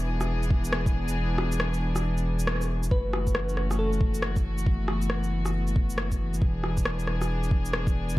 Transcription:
Already playing: sub bass E1, string section E3 B3 D4 G#4, synth texture E3 E4
0.21 cross-stick, shaker
0.43 shaker
0.51 kick
0.65 shaker
0.72 cross-stick
0.86 kick, shaker
1.08 shaker
1.38 cross-stick
1.52 shaker
1.60 cross-stick
1.74 shaker
1.96 cross-stick, shaker
2.17 shaker
2.39 shaker
2.47 cross-stick
2.61 shaker
2.83 shaker
2.91 sub bass F#1, string section E3 A3 C#4 F#4, fm electric piano B4, kick
3.13 cross-stick
3.27 kick, shaker
3.35 cross-stick
3.49 shaker
3.57 cross-stick
3.71 cross-stick, shaker
3.79 fm electric piano A4
3.93 shaker
4.01 kick
4.14 shaker
4.22 cross-stick
4.36 kick, shaker
4.58 shaker
4.66 string section B3, kick
4.88 cross-stick
5.02 shaker
5.10 cross-stick
5.24 shaker
5.46 cross-stick, shaker
5.67 shaker
5.76 kick
5.90 shaker
5.98 cross-stick
6.12 kick, shaker
6.34 shaker
6.41 sub bass E1, string section D4 G#4, kick
6.64 cross-stick
6.77 kick, shaker
6.85 cross-stick
6.99 shaker
7.07 cross-stick
7.22 cross-stick, shaker
7.43 shaker
7.51 kick
7.65 shaker
7.73 cross-stick
7.87 kick, shaker
8.09 shaker

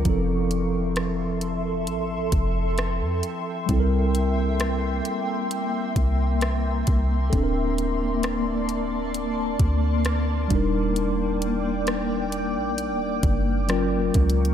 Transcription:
0.02 808-style bass F1, tine electric piano F3 C4, ambient pad A4 E5 C6, kick, closed hi-hat
0.07 tine electric piano E4 A4
0.51 closed hi-hat
0.96 cross-stick, closed hi-hat
1.41 closed hi-hat
1.87 808-style bass A1, ambient pad G5, closed hi-hat
2.32 808-style bass F1, kick, closed hi-hat
2.78 cross-stick, closed hi-hat
3.01 808-style bass F2
3.23 closed hi-hat
3.66 808-style bass C2, tine electric piano G3 C4, ambient pad A#3, kick, closed hi-hat
3.71 tine electric piano E4 A4
3.80 tine electric piano A#4
4.15 closed hi-hat
4.60 cross-stick, closed hi-hat
5.05 closed hi-hat
5.51 closed hi-hat
5.96 808-style bass C2, kick, closed hi-hat
6.41 cross-stick, closed hi-hat
6.87 808-style bass C2, kick, closed hi-hat
7.30 808-style bass D1, tine electric piano C4 A4, ambient pad D5 A5, kick, closed hi-hat
7.35 tine electric piano D4 A4
7.44 tine electric piano A#4
7.78 closed hi-hat
8.23 cross-stick, closed hi-hat
8.69 closed hi-hat
9.14 closed hi-hat
9.60 808-style bass D2, kick, closed hi-hat
10.05 cross-stick, closed hi-hat
10.48 808-style bass D#1, tine electric piano G3 D4, ambient pad D5 G5 D6, kick, closed hi-hat
10.53 tine electric piano D#4 A#4
10.96 closed hi-hat
11.42 closed hi-hat
11.87 cross-stick, closed hi-hat
12.32 closed hi-hat
12.56 808-style bass A#1
12.78 closed hi-hat
12.90 808-style bass D#1
13.23 808-style bass F#1, kick, closed hi-hat
13.68 tine electric piano F#3 C#4 F4 A#4, cross-stick, closed hi-hat
14.14 808-style bass C#2, kick, closed hi-hat
14.30 closed hi-hat
14.45 closed hi-hat

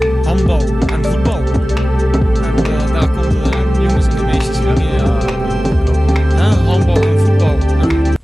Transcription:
Already playing: sub bass C2, tine electric piano B2 C3 A3 G4 A4, ambient pad G4 A4 A5, marimba A4, synth texture C5
0.02 finger snap
0.24 cabasa
0.38 closed hi-hat
0.44 sub bass A1, tine electric piano B2 C3 A3 G4, kick
0.60 closed hi-hat
0.67 cabasa
0.78 tine electric piano C3 A3, closed hi-hat, low bongo
0.83 tine electric piano B2 G4, kick
0.89 finger snap
1.04 marimba D5, closed hi-hat
1.11 sub bass C2, cabasa
1.25 kick, closed hi-hat, low bongo
1.47 closed hi-hat
1.51 tine electric piano C3 A3, low bongo, cabasa
1.56 tine electric piano B2 A4, kick
1.69 closed hi-hat
1.77 finger snap
1.99 cabasa
2.14 closed hi-hat, low bongo
2.20 sub bass A1, tine electric piano B2 C3 A3 G4, ambient pad G5, kick
2.36 closed hi-hat
2.43 cabasa
2.53 tine electric piano C3 A3
2.58 tine electric piano B2 G4, closed hi-hat, low bongo
2.65 finger snap
2.80 closed hi-hat
2.87 sub bass C2, cabasa
3.02 kick, closed hi-hat, low bongo
3.23 tine electric piano C3, closed hi-hat
3.30 tine electric piano B2 A3, kick, cabasa
3.35 tine electric piano A4
3.45 closed hi-hat, low bongo
3.53 finger snap
3.75 cabasa
3.89 closed hi-hat
3.95 sub bass A1, tine electric piano B2 C3 A3, kick
3.99 tine electric piano G4
4.11 closed hi-hat
4.18 cabasa
4.30 tine electric piano C3 A3, kick, closed hi-hat, low bongo
4.35 tine electric piano B2 G4
4.40 finger snap
4.55 closed hi-hat
4.62 sub bass C2, cabasa
4.77 kick, closed hi-hat, low bongo
4.99 closed hi-hat
5.05 sub bass E1, tine electric piano B2 C3 A3 B4, kick, low bongo, cabasa
5.21 closed hi-hat
5.28 finger snap
5.41 tine electric piano B2 C3 A3 G4
5.50 sub bass G1, cabasa
5.65 closed hi-hat, low bongo
5.71 sub bass D2, tine electric piano D3 A3 C4, ambient pad G4 D5 G5 A5, kick
5.75 tine electric piano G4
5.87 closed hi-hat
5.94 cabasa
6.05 tine electric piano D3 A3, closed hi-hat, low bongo
6.10 tine electric piano C4 G4
6.16 finger snap
6.31 closed hi-hat
6.38 sub bass G2, cabasa
6.52 kick, closed hi-hat, low bongo
6.74 tine electric piano D3, closed hi-hat
6.80 tine electric piano A3 C4, kick, cabasa
6.86 tine electric piano A4
6.96 marimba A4, closed hi-hat, low bongo
7.03 finger snap
7.25 cabasa
7.40 closed hi-hat
7.46 sub bass D2, tine electric piano D3 A3 C4, kick
7.50 tine electric piano G4
7.61 closed hi-hat
7.69 cabasa
7.79 tine electric piano D3 A3
7.83 tine electric piano C4, marimba E4, kick, closed hi-hat, low bongo
7.88 tine electric piano G4, finger snap
8.05 closed hi-hat
8.12 cabasa

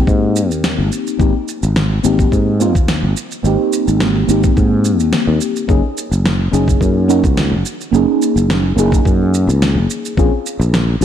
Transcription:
Already playing: fm electric piano A#3 C4 D#4 G4
0.07 fretless electric bass G#2, kick, shaker
0.36 shaker
0.51 fretless electric bass D#2, shaker
0.64 snare, shaker
0.78 fretless electric bass G#1
0.92 shaker
1.07 shaker
1.19 fretless electric bass G#1, fm electric piano A#3 C4 D#4 G4, kick, shaker
1.48 shaker
1.63 fretless electric bass G#1, shaker
1.76 snare, shaker
2.03 fretless electric bass G#1, fm electric piano A#3 C4 D#4 G4, shaker
2.19 kick, shaker
2.32 fretless electric bass G#2, kick, shaker
2.60 fm electric piano A#3 C4 D#4 F4, shaker
2.75 fretless electric bass D#2, kick, shaker
2.88 snare, shaker
3.03 fretless electric bass G#1
3.17 shaker
3.32 shaker
3.43 fretless electric bass G#1, fm electric piano A#3 C4 D#4 G4, shaker
3.73 shaker
3.88 fretless electric bass G#1, shaker
4.00 snare, shaker
4.27 fretless electric bass G#1, fm electric piano A#3 C4 D#4 G4, shaker
4.44 kick, shaker
4.57 fretless electric bass G#2, kick, shaker
4.85 shaker
5.00 fretless electric bass D#2, shaker
5.13 snare, shaker
5.27 fretless electric bass D#2
5.41 shaker
5.56 shaker
5.68 fretless electric bass F#1, fm electric piano A#3 C#4 D#4 G#4, kick, shaker
5.98 shaker
6.11 fretless electric bass F#1, shaker
6.26 snare, shaker
6.52 fretless electric bass F#1, fm electric piano A#3 C#4 D#4 G#4, shaker
6.68 kick, shaker
6.81 fretless electric bass F#2, kick, shaker
7.08 fm electric piano A#3 C#4 D#4 F#4, shaker
7.24 fretless electric bass C#2, kick, shaker
7.37 snare, shaker
7.52 fretless electric bass F#1
7.66 shaker
7.81 shaker
7.91 fretless electric bass F#1, fm electric piano A#3 C#4 D#4 G#4, shaker
8.22 shaker
8.36 fretless electric bass F#1, shaker
8.50 snare, shaker
8.76 fretless electric bass F#1, fm electric piano A#3 C#4 D#4 G#4, shaker
8.92 kick, shaker
9.05 fretless electric bass F#2, kick, shaker
9.34 shaker
9.47 fretless electric bass C#2, shaker
9.62 snare, shaker
9.75 fretless electric bass F#1
9.90 shaker
10.05 shaker
10.17 fretless electric bass A#1, fm electric piano C4 C#4 F4 G#4, kick, shaker
10.46 shaker
10.60 fretless electric bass A#1, shaker
10.74 snare, shaker
11.01 fretless electric bass A#1, fm electric piano C4 C#4

